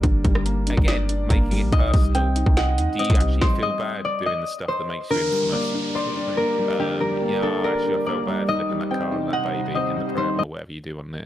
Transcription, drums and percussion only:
0.03 kick, closed hi-hat
0.25 kick, closed hi-hat
0.35 cross-stick
0.46 closed hi-hat
0.67 closed hi-hat
0.77 kick
0.88 snare, closed hi-hat
1.09 closed hi-hat
1.30 kick, closed hi-hat
1.51 open hi-hat
1.72 kick, closed hi-hat
1.94 kick, closed hi-hat
2.15 closed hi-hat
2.36 closed hi-hat
2.46 kick
2.57 snare, closed hi-hat
2.78 closed hi-hat
2.99 closed hi-hat
3.05 closed hi-hat
3.10 kick, closed hi-hat
3.15 closed hi-hat
3.20 closed hi-hat
3.41 kick, snare

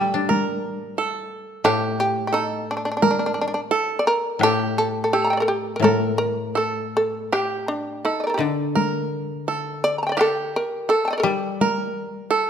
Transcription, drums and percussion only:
0.31 taiko high
1.66 taiko rim
3.03 taiko high
4.41 taiko rim
5.84 taiko high
7.33 taiko rim
8.76 taiko high
10.19 taiko rim
11.61 taiko high

